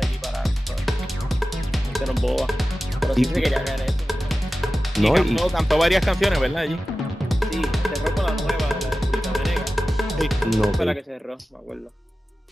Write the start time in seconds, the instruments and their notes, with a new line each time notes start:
0.02 kick, snare, closed hi-hat, tambourine
0.13 sub bass F#1, closed hi-hat
0.24 sub bass F#1, snare, open hi-hat, tambourine
0.35 sub bass F#1, snare, closed hi-hat
0.45 acid bass F#2, kick, closed hi-hat, tambourine
0.56 acid bass F#1, snare, closed hi-hat
0.67 sub bass F#1, acid bass E2, open hi-hat, tambourine
0.78 sub bass F#1, acid bass F#2, snare, closed hi-hat
0.88 acid bass F#2, kick, cross-stick, snare, closed hi-hat, tambourine
0.99 sub bass F#1, acid bass F#3, closed hi-hat
1.10 sub bass F#1, acid bass F#2, open hi-hat, tambourine
1.21 sub bass F#1, acid bass C#3, closed hi-hat
1.31 acid bass B2, kick, closed hi-hat, tambourine
1.42 acid bass F#1, cross-stick, closed hi-hat
1.52 sub bass F#1, acid bass E3, open hi-hat, tambourine
1.63 sub bass F#1, acid bass F#2, closed hi-hat
1.74 acid bass F#1, kick, snare, closed hi-hat, tambourine
1.85 sub bass F#1, acid bass C#3, closed hi-hat
1.95 sub bass F#1, acid bass F#2, cross-stick, open hi-hat, tambourine
2.06 sub bass F#1, acid bass F#2, snare, closed hi-hat
2.17 acid bass F#2, kick, closed hi-hat, tambourine
2.28 acid bass F#1, snare, closed hi-hat
2.38 sub bass F#1, acid bass E2, snare, open hi-hat, tambourine
2.49 sub bass F#1, acid bass F#2, cross-stick, snare, closed hi-hat
2.60 acid bass F#2, kick, snare, closed hi-hat, tambourine
2.71 sub bass F#1, acid bass F#3, snare, closed hi-hat
2.81 sub bass F#1, acid bass F#2, open hi-hat, tambourine
2.92 sub bass F#1, acid bass C#3, closed hi-hat
3.02 acid bass B2, kick, cross-stick, closed hi-hat, open hi-hat
3.13 acid bass F#1, closed hi-hat
3.24 sub bass F#1, acid bass E3, open hi-hat, tambourine
3.35 sub bass F#1, acid bass F#2, closed hi-hat
3.45 acid bass F#1, kick, snare, closed hi-hat, tambourine
3.56 sub bass F#1, acid bass C#3, cross-stick, closed hi-hat
3.67 sub bass F#1, acid bass F#2, snare, open hi-hat, tambourine
3.78 sub bass F#1, acid bass F#2, snare, closed hi-hat
3.88 acid bass F#2, kick, closed hi-hat, tambourine
3.99 acid bass F#1, snare, closed hi-hat
4.09 sub bass F#1, acid bass E2, cross-stick, open hi-hat, tambourine
4.20 sub bass F#1, acid bass F#2, snare, closed hi-hat
4.31 acid bass F#2, kick, snare, closed hi-hat, tambourine
4.42 sub bass F#1, acid bass F#3, closed hi-hat
4.52 sub bass F#1, acid bass F#2, snare, open hi-hat, tambourine
4.63 sub bass F#1, acid bass C#3, cross-stick, snare, closed hi-hat
4.74 acid bass B2, kick, closed hi-hat, tambourine
4.85 acid bass F#1, snare, closed hi-hat, tambourine
4.95 sub bass F#1, acid bass E3, snare, open hi-hat, tambourine
5.06 sub bass F#1, acid bass F#2, closed hi-hat, tambourine
5.17 acid bass F#1, kick, cross-stick, snare, closed hi-hat, tambourine
5.28 sub bass F#1, acid bass C#3, closed hi-hat
5.38 sub bass F#1, acid bass F#2, snare, open hi-hat, tambourine
5.49 sub bass F#1, acid bass F#2, closed hi-hat
5.59 acid bass F#2, kick, snare, closed hi-hat, tambourine
5.70 acid bass F#1, cross-stick, snare, closed hi-hat, tambourine
5.81 sub bass F#1, acid bass E2, open hi-hat
5.92 sub bass F#1, acid bass F#2, snare, closed hi-hat, tambourine
6.02 acid bass F#2, kick, snare, closed hi-hat, tambourine
6.13 sub bass F#1, acid bass F#3, closed hi-hat
6.24 sub bass F#1, acid bass F#2, kick, cross-stick, snare, open hi-hat, tambourine
6.35 sub bass F#1, acid bass C#3, snare, closed hi-hat, tambourine
6.45 acid bass B2
6.56 acid bass F#1
6.67 acid bass E3
6.78 acid bass F#2
6.88 acid bass F#1, high tom
6.99 acid bass C#3, high tom
7.10 acid bass F#2
7.21 acid bass F#2, mid tom
7.31 acid bass F#2, kick, closed hi-hat, tambourine
7.42 acid bass A3, cross-stick, snare, closed hi-hat
7.52 sub bass F#1, acid bass F#3, open hi-hat, tambourine
7.63 sub bass F#1, acid bass E2, cross-stick, snare, closed hi-hat
7.74 acid bass F#3, kick, snare, closed hi-hat, tambourine
7.85 sub bass F#1, acid bass F#3, cross-stick, closed hi-hat
7.95 sub bass F#1, acid bass F#2, open hi-hat, tambourine
8.06 sub bass F#1, acid bass F#2, cross-stick, closed hi-hat
8.17 acid bass E2, kick, closed hi-hat, tambourine
8.28 acid bass A3, cross-stick, closed hi-hat
8.38 sub bass F#1, acid bass C#3, open hi-hat, tambourine
8.49 sub bass F#1, acid bass F#2, cross-stick, closed hi-hat
8.60 acid bass B2, kick, snare, closed hi-hat, tambourine
8.70 sub bass F#1, acid bass F#3, cross-stick, closed hi-hat
8.81 sub bass F#1, acid bass F#2, open hi-hat, tambourine
8.92 acid bass F#1, sub bass F#1, cross-stick, snare, closed hi-hat
9.02 acid bass F#2, kick, closed hi-hat, tambourine
9.13 acid bass A3, cross-stick, snare, closed hi-hat
9.24 sub bass F#1, acid bass F#3, snare, open hi-hat, tambourine
9.35 sub bass F#1, acid bass E2, cross-stick, snare, closed hi-hat
9.45 acid bass F#3, kick, snare, closed hi-hat, tambourine
9.56 sub bass F#1, acid bass F#3, cross-stick, snare, closed hi-hat
9.67 sub bass F#1, acid bass F#2, open hi-hat, tambourine
9.78 sub bass F#1, acid bass F#2, cross-stick, closed hi-hat
9.88 acid bass E2, kick, closed hi-hat, open hi-hat
9.99 acid bass A3, cross-stick, closed hi-hat
10.10 sub bass F#1, acid bass C#3, open hi-hat, tambourine
10.20 sub bass F#1, acid bass F#2, cross-stick, closed hi-hat
10.31 acid bass B2, kick, snare, closed hi-hat, tambourine
10.42 sub bass F#1, acid bass F#3, cross-stick, closed hi-hat
10.52 sub bass F#1, acid bass F#2, snare, open hi-hat, tambourine
10.63 acid bass F#1, sub bass F#1, cross-stick, snare, closed hi-hat
10.74 acid bass F#2, kick, closed hi-hat, tambourine